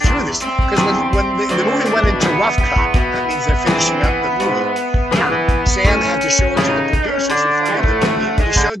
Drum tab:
HH |x-x-x-x-x-x-x-x-|x-x-x-x-x-x-x-x-|x-x-x-x-x-x-x-x-|
SD |---oo-------o---|-o--o-------o--o|-o--o-------o---|
BD |o--o--o----o--oo|o--o--o----o--oo|o--o--o----o--oo|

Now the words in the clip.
through this. Because when when the, the movie went into rough cut, that means they're finishing up the movie. Yeah. Sam had to show it to the producers who funded the movie. And when he showed